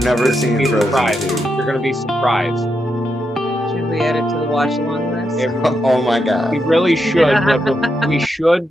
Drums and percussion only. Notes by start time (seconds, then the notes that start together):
0.02 closed hi-hat
0.17 closed hi-hat, claves
0.20 claves
0.23 closed hi-hat, claves
0.25 claves
0.28 claves
0.31 closed hi-hat, claves
0.41 closed hi-hat
0.65 closed hi-hat, high tom, claves
0.81 cross-stick, closed hi-hat
0.97 cross-stick, closed hi-hat, claves
1.08 closed hi-hat
1.13 closed hi-hat
1.19 closed hi-hat
1.21 closed hi-hat
1.29 closed hi-hat, high tom
1.37 closed hi-hat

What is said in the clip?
never You're seen Frozen surprised. 2. You're gonna be surprised. should we add it to the watch along list? It- Oh my god. We really should, but bef- we should.